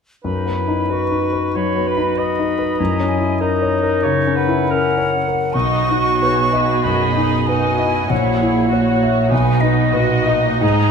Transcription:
0.24 1.52 F#2 soft
0.24 0.59 D#4 soft
0.24 1.57 B4 soft
0.24 0.94 B5 soft
0.46 0.81 B3 soft
0.57 0.91 E4 soft
0.68 1.04 D#4 soft
0.90 1.21 F#4 soft
0.90 1.25 B4 soft
0.90 1.58 C#6 soft
1.11 1.46 D#4 soft
1.22 2.81 F#4 soft
1.33 1.68 B4 soft
1.55 1.89 F#3 soft
1.55 1.89 C#5 soft
1.55 2.17 B5 soft
1.75 2.09 B3 soft
1.88 2.20 B4 soft
1.97 2.30 D#4 soft
2.18 2.51 B4 soft
2.18 3.41 D#5 soft
2.18 2.80 B5 soft
2.39 2.71 D#4 soft
2.59 2.79 B4 soft
2.79 4.01 F#2 soft
2.79 3.42 E4 soft
2.79 3.10 A#5 soft
3.00 3.33 C#4 soft
3.08 3.43 G#5 soft
3.19 3.53 E4 soft
3.40 4.70 D#4 soft
3.40 3.74 A#4 soft
3.40 4.05 D#5 soft
3.40 4.09 A#5 soft
3.62 3.96 C#5 soft
3.83 4.17 A#4 soft
4.03 4.39 C#3 soft
4.03 4.38 C#5 soft
4.27 4.63 C#4 soft
4.35 4.72 B4 soft
4.35 5.55 F#5 medium
4.48 4.87 E4 soft
4.71 5.12 C#4 soft
4.71 5.13 A#4 soft
4.71 5.16 A#4 soft
4.98 5.44 C#5 soft
5.28 5.54 A#4 soft
5.53 6.81 B1 soft
5.53 8.07 B2 soft
5.53 5.86 D#4 soft
5.53 6.17 F#4 soft
5.53 6.17 D#5 soft
5.53 6.85 C#6 medium
5.88 6.41 D#4 soft
5.88 6.83 F#4 soft
6.21 7.48 G#4 soft
6.21 6.72 B4 soft
6.21 6.53 C#5 soft
6.53 6.85 B4 soft
6.53 7.04 D#5 soft
6.84 7.36 F#2 soft
6.84 7.16 F#4 soft
6.84 7.47 D#5 soft
6.84 7.48 B5 soft
7.15 7.46 D#4 soft
7.15 7.67 D#4 soft
7.47 7.79 D#4 soft
7.47 8.10 F#4 soft
7.47 7.99 B4 soft
7.47 8.10 D#5 soft
7.47 8.11 G#5 medium
7.79 8.70 E4 soft
7.79 8.10 D#5 soft
8.10 9.28 A#1 soft
8.10 9.30 A#2 soft
8.10 8.41 F#4 soft
8.10 8.70 C#5 soft
8.10 9.29 F#5 soft
8.39 8.90 E4 soft
8.39 8.71 G#4 soft
8.71 9.31 F#4 soft
8.71 9.91 F#4 soft
8.71 9.30 C#5 soft
8.71 9.21 C#5 soft
9.03 9.32 E5 soft
9.30 9.91 B1 soft
9.30 9.93 B2 soft
9.30 9.92 D#4 soft
9.30 9.93 B4 soft
9.30 9.62 G#5 medium
9.60 10.13 D#4 soft
9.60 10.64 D#5 soft
9.92 10.63 A#2 soft
9.92 10.27 F#4 soft
9.92 10.61 F#4 soft
9.92 10.49 B4 soft
9.92 10.61 D#5 soft
10.26 10.90 D#4 soft
10.26 10.62 D#5 soft
10.61 10.90 G#2 soft
10.61 10.90 G#4 soft
10.61 10.90 D#5 soft
10.61 10.90 A#5 medium

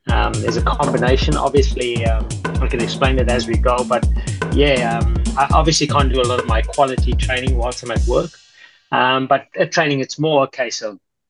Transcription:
0.09 kick loud
0.09 closed hi-hat soft
0.09 shaker medium
0.24 muted conga medium
0.34 mid tom medium
0.34 open hi-hat loud
0.34 shaker medium
0.47 cross-stick medium
0.47 closed hi-hat medium
0.47 low conga loud
0.47 shaker soft
0.58 kick loud
0.58 closed hi-hat soft
0.58 muted conga soft
0.58 shaker medium
0.73 shaker soft
0.82 open hi-hat medium
0.82 muted conga medium
0.82 high conga loud
0.82 low conga loud
0.82 shaker medium
0.97 closed hi-hat medium
0.97 low conga medium
0.97 shaker soft
1.07 kick loud
1.07 closed hi-hat soft
1.07 mid tom medium
1.07 muted conga soft
1.07 shaker medium
1.22 kick medium
1.32 open hi-hat loud
1.32 muted conga medium
1.32 high conga loud
1.32 shaker medium
1.47 closed hi-hat medium
1.47 shaker soft
1.57 kick loud
1.57 closed hi-hat soft
1.57 shaker medium
1.71 muted conga soft
1.71 shaker soft
1.81 open hi-hat medium
1.81 shaker medium
1.96 closed hi-hat medium
1.96 mid tom medium
1.96 muted conga medium
1.96 shaker soft
2.06 kick loud
2.06 closed hi-hat soft
2.06 shaker medium
2.20 muted conga medium
2.31 mid tom medium
2.31 open hi-hat loud
2.31 shaker loud
2.45 cross-stick medium
2.45 closed hi-hat medium
2.45 low conga loud
2.45 shaker soft
2.55 kick loud
2.55 closed hi-hat soft
2.55 muted conga soft
2.55 shaker medium
2.70 shaker soft
2.79 open hi-hat medium
2.79 muted conga medium
2.79 high conga loud
2.79 low conga loud
2.79 shaker medium
2.94 closed hi-hat medium
2.94 high conga medium
2.94 shaker soft
3.04 kick loud
3.04 closed hi-hat soft
3.04 muted conga soft
3.04 shaker medium
3.19 kick medium
3.19 high conga medium
3.29 mid tom medium
3.29 open hi-hat medium
3.29 muted conga medium
3.29 high conga loud
3.29 shaker loud
3.43 closed hi-hat medium
3.43 shaker soft
3.53 kick loud
3.53 closed hi-hat soft
3.53 shaker medium
3.68 muted conga soft
3.68 shaker soft
3.78 open hi-hat medium
3.78 high conga medium
3.78 shaker medium
3.93 closed hi-hat medium
3.93 muted conga soft
3.93 shaker soft
4.03 kick loud
4.03 closed hi-hat soft
4.03 shaker medium
4.16 muted conga soft
4.27 mid tom medium
4.27 open hi-hat medium
4.27 shaker loud
4.42 cross-stick medium
4.42 closed hi-hat medium
4.42 low conga loud
4.42 shaker soft
4.52 kick loud
4.52 closed hi-hat soft
4.52 muted conga soft
4.52 shaker medium
4.67 shaker soft
4.76 open hi-hat medium
4.76 muted conga medium
4.76 high conga loud
4.76 low conga loud
4.76 shaker loud
4.91 closed hi-hat medium
4.91 low conga medium
4.91 shaker soft
5.01 kick loud
5.01 closed hi-hat soft
5.01 mid tom medium
5.01 muted conga soft
5.01 shaker medium
5.16 kick medium
5.25 open hi-hat medium
5.25 muted conga soft
5.25 high conga loud
5.25 shaker loud
5.40 closed hi-hat medium
5.40 shaker soft
5.50 kick loud
5.50 closed hi-hat soft
5.50 shaker medium
5.65 muted conga soft
5.65 shaker soft
5.75 open hi-hat medium
5.75 shaker loud
5.89 closed hi-hat medium
5.89 mid tom medium
5.89 muted conga soft
5.89 shaker soft
5.99 kick loud
5.99 closed hi-hat soft
5.99 shaker medium
6.14 shaker soft
6.24 mid tom loud
6.24 open hi-hat medium
6.24 shaker loud
6.39 cross-stick medium
6.39 closed hi-hat medium
6.39 shaker soft
6.49 kick loud
6.49 closed hi-hat soft
6.49 shaker medium
6.63 shaker soft
6.73 open hi-hat medium
6.73 shaker loud
6.88 closed hi-hat medium
6.88 shaker soft
6.98 kick loud
6.98 closed hi-hat soft
6.98 shaker medium
7.12 kick medium
7.22 mid tom medium
7.22 open hi-hat medium
7.22 shaker loud
7.37 closed hi-hat medium
7.37 shaker soft
7.47 kick loud
7.47 closed hi-hat soft
7.47 shaker medium
7.62 shaker soft
7.72 open hi-hat medium
7.72 shaker medium
7.86 closed hi-hat medium
7.86 shaker soft
7.96 kick loud
7.96 crash medium

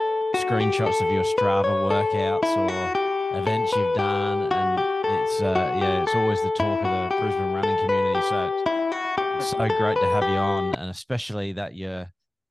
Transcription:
0.00 0.31 A4 medium
0.34 0.60 F#4 loud
0.61 0.87 G4 medium
0.86 1.35 A4 medium
1.38 1.64 B4 medium
1.64 1.90 C#5 medium
1.91 2.40 A4 medium
2.43 2.68 E4 loud
2.68 2.94 F#4 medium
2.95 3.44 G4 medium
3.47 3.72 A4 medium
3.73 3.98 B4 medium
3.99 4.48 G4 medium
4.51 4.77 F#4 loud
4.77 5.03 G4 medium
5.04 5.52 A4 medium
5.56 5.81 F#4 medium
5.82 6.07 G4 medium
6.07 6.56 A4 medium
6.60 6.84 E4 loud
6.85 7.10 F#4 medium
7.11 7.60 G4 medium
7.63 7.89 A4 medium
7.89 8.14 B4 medium
8.15 8.63 G4 medium
8.66 8.92 E4 loud
8.92 9.17 F#4 medium
9.18 9.67 G4 medium
9.70 9.96 A4 medium
9.96 10.21 B4 medium
10.22 10.71 G4 medium

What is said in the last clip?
screenshots of your Strava workouts or events you've done, and it's uh yeah, it's always the talk of the Brisbane running community. So it's it's so great to have you on, and especially that you're